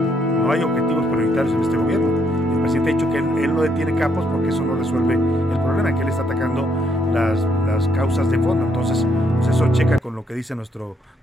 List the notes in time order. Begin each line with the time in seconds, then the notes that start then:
Already playing: C#3 F#3 B3 E4 A4
0.86 F#2
7.83 E3
7.90 A3
7.94 B2
9.02 D4
9.26 F#4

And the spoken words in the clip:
no hay objetivos prioritarios en este gobierno. Y el presidente ha dicho que él, no detiene capos porque eso no resuelve el problema, que él está atacando las, causas de fondo. Entonces, pues eso checa con lo que dice nuestro,